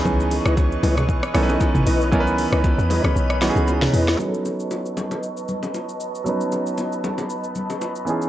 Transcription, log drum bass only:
X:1
M:4/4
L:1/16
Q:"Swing 16ths" 1/4=116
K:Bmix
V:1 name="Log drum bass" clef=bass
C,,3 C,,3 C,,3 z B,,,2 z G,,, B,,,2 | C,,3 C,,2 E,,2 C,, B,,,3 C,,3 E,,2 | z16 | z16 |]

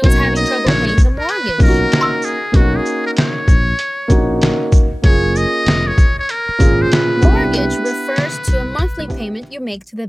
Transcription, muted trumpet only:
X:1
M:4/4
L:1/16
Q:"Swing 16ths" 1/4=96
K:Blyd
V:1 name="Muted trumpet"
c2 d2 c c2 A B2 A4 G2 | F G2 A c8 z4 | c2 d3 c2 c A3 =c B4 | B12- B2 z2 |]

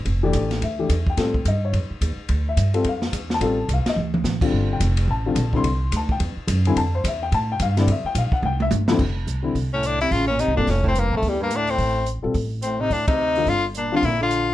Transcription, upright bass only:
X:1
M:4/4
L:1/8
Q:"Swing" 1/4=215
K:F
V:1 name="Upright bass" clef=bass
F,,,2 A,,,2 D,,2 E,,2 | A,,2 G,,2 F,, z _E,, z | D,,2 G,,2 F,,2 E,,2 | A,,,2 C,, z D,,2 A,,,2 |
G,,,2 F,,,2 A,,,2 B,,,2 | C,,2 D,,2 E,, z _G,,2 | F,,2 E,,2 A,,2 G,,2 | F,, z B,,, z C,,2 G,,,2 |
F,,,2 C,,2 C,,4 | A,,,2- (3A,,, C,, G,,, F,,,3 A,, | D,,4 A,,,3 B,,, | A,,,4 D,,4 |
G,,,4 B,,,4 |]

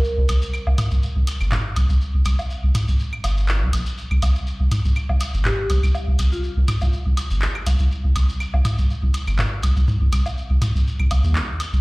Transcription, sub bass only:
X:1
M:4/4
L:1/16
Q:"Swing 16ths" 1/4=122
K:Cm
V:1 name="Sub bass" clef=bass
z C,, C,, z2 C,, z C,, z C,, z G,,, z2 C,, C,, | z C,, C,, z2 C,, z C,, z2 G,,,3 C,, B,,, z | z C,, C,, z2 C,, z C,, z C,, z G,,, z2 C,, C,, | z C,, C,, z2 C,, z C,, z C,, z G,,, z2 C,, C,, |
z C,, C,, z2 C,, z C,, z C,, z G,,, z2 C,, C,, | z C,, C,, z2 C,, z C,, z C,, C,, E,, z3 C,, |]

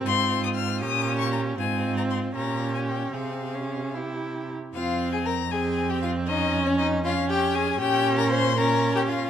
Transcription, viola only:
X:1
M:6/8
L:1/16
Q:3/8=78
K:Fm
V:1 name="Viola"
C6 D6 | C6 D6 | C3 D3 =E4 z2 | C6 C6 |
D6 D6 | D6 D6 |]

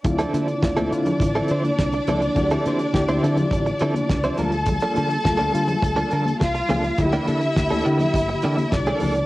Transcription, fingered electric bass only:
X:1
M:4/4
L:1/16
Q:1/4=104
K:Dm
V:1 name="Fingered electric bass" clef=bass
D,,2 D,2 D,, D,, D,2 A,,,2 D,2 C,,2 ^C,,2 | D,,2 D,2 D,, D,, D,2 A,,,2 D,2 ^C,,2 D,,2- | D,,2 D,2 D,, D,, D,2 D,,2 D,2 C,,2 ^C,,2 | D,,2 D,2 D,, D,, D,2 G,,,2 D,2 C,,2 ^C,,2 |]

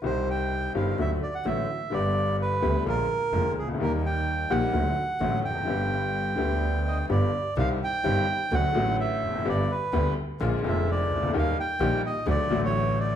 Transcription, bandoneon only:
X:1
M:4/4
L:1/16
Q:1/4=128
K:Gphr
V:1 name="Bandoneon"
c2 g4 f2 =e2 d ^f e4 | d4 =B4 _B6 A2 | B2 g4 ^f8 g2- | g8- g2 e2 d4 |
f2 g6 ^f4 =e4 | d2 =B4 z4 =e2 d4 | f2 g4 e2 d3 _d3 =d2 |]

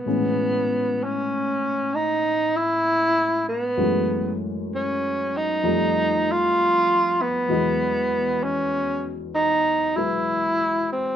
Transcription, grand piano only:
X:1
M:4/4
L:1/8
Q:"Swing" 1/4=65
K:Alyd
V:1 name="Grand piano" clef=bass
[A,,E,G,B,C]8 | [F,,E,G,A,F]4 [=F,,=F,=G,A,_E]4 | [E,,E,F,G,d]4- [E,,E,F,G,d] [F,G,EB]3 |]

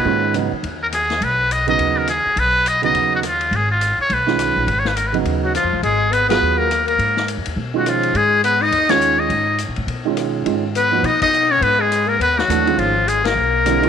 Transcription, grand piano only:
X:1
M:4/4
L:1/8
Q:"Swing" 1/4=207
K:G#dor
V:1 name="Grand piano"
[D,G,A,CDEF]2 [C,F,B,D] z4 z | z3 [C,F,B,D]3 z2 | z3 [C,F,B,D]3 z2 | z4 z [D,G,CE]3 |
z3 [C,F,B,D]3 z2 | z3 [F,B,EG]3 z2 | z4 z [D,G,CE]3 | z4 z [D,G,CE]3 |
z4 z [D,G,CE]3 | [D,G,CE] z2 [E,A,DF] z4 | z6 [=E,=A,=DF] [^D,G,C^E]- | [D,G,CE] z4 z [=D,=G,^B,=E] [^D,^G,C^E] |]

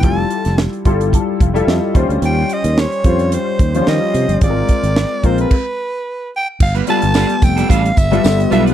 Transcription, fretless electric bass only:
X:1
M:4/4
L:1/16
Q:"Swing 16ths" 1/4=110
K:Gmix
V:1 name="Fretless electric bass" clef=bass
F,,,2 z F,,,2 z G,,,3 z F,,,2 F,, z _E,, D,, | _E,,2 z E,,2 z F,,3 z E,,2 _E, z C, G,,, | _A,,,2 z A,,,2 z _B,,,2 z8 | G,,,2 z G,,,2 z F,,,2 A,,,2 G,,,2 G,,,2 B,,,2 |]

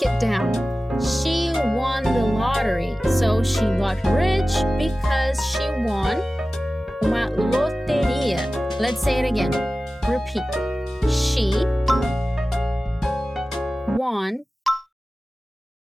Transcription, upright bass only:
X:1
M:4/4
L:1/8
Q:"Swing" 1/4=120
K:Bbm
V:1 name="Upright bass" clef=bass
B,,,4 D,,4 | =G,,,4 _G,,,4 | F,,,4 C,,4 | E,,3 z A,,,3 A,, |
D,,4 A,,,2 D,,2 | C,,4 =B,,,4 | B,,,3 =A,,, D,,4 |]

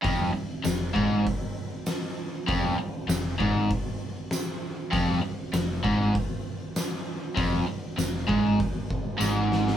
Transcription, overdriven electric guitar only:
X:1
M:4/4
L:1/8
Q:1/4=98
K:Fm
V:1 name="Overdriven electric guitar" clef=bass
F,, z F,, A,, z4 | F,, z F,, A,, z4 | F,, z F,, A,, z4 | F,, z F,, A,, z2 A,,2 |]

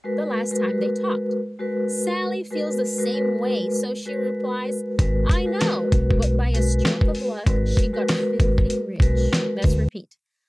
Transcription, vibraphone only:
X:1
M:4/4
L:1/16
Q:"Swing 16ths" 1/4=97
K:G#m
V:1 name="Vibraphone"
[G,FAB]3 [G,FAB] [G,FAB]4- [G,FAB] z [G,FAB]4- [G,FAB] z | [G,FAB]3 [G,FAB] [G,FAB]4- [G,FAB] z [G,FAB]6 | [G,FAB]3 [G,FAB] [G,FAB]4- [G,FAB] z [G,FAB]4- [G,FAB] z | [G,FAB]3 [G,FAB] [G,FAB]4- [G,FAB] z [G,FAB]6 |]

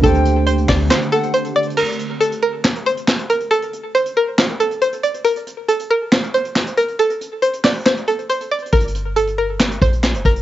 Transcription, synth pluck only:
X:1
M:4/4
L:1/8
Q:1/4=138
K:Gm
V:1 name="Synth pluck"
A2 c d c A c d | B2 A B z c2 B | A2 c B2 A c d | B2 A B z c2 B |
A2 c d c A c d | B2 A B z c2 B |]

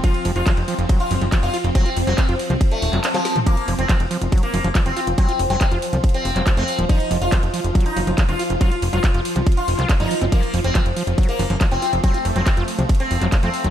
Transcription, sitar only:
X:1
M:4/4
L:1/16
Q:1/4=140
K:F
V:1 name="Sitar"
F2 z F2 z4 F3 z F2 z | C2 z C2 z4 A,3 z F,2 z | B,2 z C2 z4 B,3 z C2 z | C2 z C2 z4 C3 z C2 z |
_E2 z F2 z4 E3 z F2 z | F2 z F2 z4 F3 z _E2 z | B,2 z C2 z4 B,3 z C2 z | C2 z C2 z4 C3 z C2 z |]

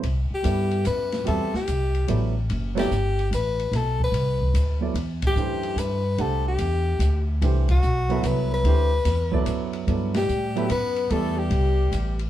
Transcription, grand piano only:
X:1
M:3/4
L:1/8
Q:"Swing" 1/4=146
K:Clyd
V:1 name="Grand piano"
z2 [G,B,EAd]3 z | [G,CFBe] z3 [F,B,EAd] z | z [F,B,EAd] z4 | z4 z [F,B,EAd] |
z2 [E,A,DGc]3 z | [A,DGcf]4- [A,DGcf] z | [E,A,DGc] z2 [F,B,EAB]3 | [E,A,DGc] z2 [F,B,EAd]3 |
[F,B,EAd] z2 [F,B,EAB] z2 | [G,B,EAd]4- [G,B,EAd] z |]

